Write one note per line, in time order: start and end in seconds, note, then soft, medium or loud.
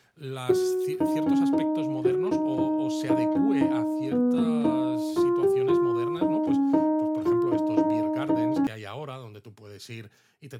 0.49 0.93 F#4 medium
1.00 1.23 D#4 medium
1.26 1.48 C#4 medium
1.53 1.97 D#4 medium
2.05 2.27 F#4 medium
2.31 2.53 D#4 medium
2.58 3.01 D#4 medium
3.10 3.31 D#4 medium
3.35 3.57 C#4 medium
3.61 4.05 D#4 medium
4.12 4.34 B3 medium
4.38 4.60 A#3 medium
4.64 5.08 D#4 medium
5.16 5.38 F4 medium
5.43 5.65 G4 medium
5.68 6.12 F4 medium
6.21 6.43 D#4 medium
6.47 6.69 C#4 medium
6.73 7.17 D#4 medium
7.25 7.47 F4 medium
7.51 7.73 D#4 medium
7.77 8.21 D#4 medium
8.29 8.51 D#4 medium
8.56 8.67 C#4 medium